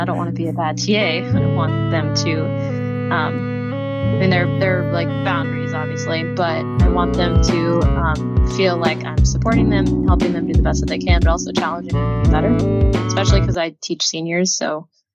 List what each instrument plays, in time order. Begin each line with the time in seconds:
Already playing: tine electric piano B2 F#3 C#4 D4 B4
1.01 tenor saxophone B3
1.30 tine electric piano A2 G3, tenor saxophone C#4
1.35 tine electric piano D3 B3
1.40 tine electric piano A4
1.68 tenor saxophone E4
2.02 tenor saxophone D4
2.35 tenor saxophone C#4
2.69 tenor saxophone B3
3.72 tenor saxophone C#4
4.03 tine electric piano A2 G3
4.08 tine electric piano B3 C#4
4.13 tine electric piano A4
4.17 tine electric piano D3
4.62 tenor saxophone D4
5.09 tenor saxophone C#4
5.43 tenor saxophone B3
6.47 tenor saxophone B2
6.77 fingered electric bass B1, tine electric piano B2 F#3, kick, closed hi-hat
6.81 tenor saxophone C#3, tine electric piano B3 C#4
6.87 tine electric piano A4
7.14 tenor saxophone E3, closed hi-hat
7.36 kick
7.47 tenor saxophone D3, finger snap, snare, closed hi-hat
7.81 fingered electric bass C#2, tenor saxophone C#3, kick, closed hi-hat
8.15 tenor saxophone B2, closed hi-hat
8.37 kick
8.50 closed hi-hat
8.85 finger snap, snare, closed hi-hat
9.18 fingered electric bass C2, kick, closed hi-hat
9.48 tine electric piano F#3 B3
9.52 fingered electric bass B1, tine electric piano C#4 D4, closed hi-hat
9.59 tine electric piano F#4
9.86 closed hi-hat
10.08 kick
10.20 finger snap, snare, closed hi-hat
10.54 fingered electric bass C#2, kick, closed hi-hat
10.88 closed hi-hat
11.09 kick
11.22 kick, closed hi-hat
11.56 finger snap, snare, closed hi-hat
11.89 fingered electric bass A#1, closed hi-hat
11.94 tenor saxophone D3
12.21 tine electric piano A2 A3, closed hi-hat
12.25 fingered electric bass A1, tenor saxophone E3, tine electric piano B3 D4, kick
12.31 tine electric piano A4
12.59 tenor saxophone G3, closed hi-hat
12.81 kick
12.93 tenor saxophone F#3, finger snap, snare, closed hi-hat
13.27 fingered electric bass B1, tenor saxophone E3, kick, closed hi-hat